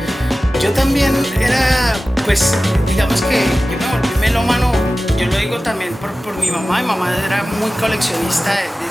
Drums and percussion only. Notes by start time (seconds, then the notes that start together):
0.08 snare, closed hi-hat, high bongo, high conga
0.31 snare, closed hi-hat
0.42 kick, high conga, low conga
0.54 closed hi-hat
0.77 kick, closed hi-hat, high conga
0.89 closed hi-hat
1.00 kick, closed hi-hat
1.12 snare, high conga
1.24 closed hi-hat
1.36 kick
1.48 snare, closed hi-hat
1.58 snare, high conga, low conga
1.70 kick, closed hi-hat
1.94 closed hi-hat, high bongo, high conga
2.17 snare, closed hi-hat
2.29 kick, high conga, low conga
2.40 closed hi-hat
2.64 closed hi-hat, high conga
2.75 kick, high bongo
2.86 closed hi-hat, high bongo
2.98 kick, high bongo, high conga
3.10 snare, closed hi-hat
3.34 snare, closed hi-hat
3.40 snare, closed hi-hat
3.45 snare, closed hi-hat, high conga, low conga
3.51 snare, closed hi-hat
3.56 kick, closed hi-hat
3.79 snare, closed hi-hat, high bongo, high conga
4.03 snare, closed hi-hat
4.15 kick, high conga, low conga
4.26 kick, closed hi-hat
4.50 snare, closed hi-hat, high conga
4.62 kick
4.73 kick, closed hi-hat, low conga
4.86 high conga
4.97 closed hi-hat
5.08 kick, closed hi-hat
5.30 closed hi-hat, high bongo, high conga, low conga
5.65 high bongo, high conga
6.01 high conga, low conga
6.36 high conga
6.48 high bongo
6.59 high bongo
6.71 high bongo, high conga
7.17 high conga, low conga
7.51 high bongo, high conga
7.86 high conga, low conga
8.22 high conga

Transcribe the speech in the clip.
Yo también era, pues, digamos que yo me volví melómano, yo lo digo también por, por mi mamá, mi mamá era muy coleccionista de, de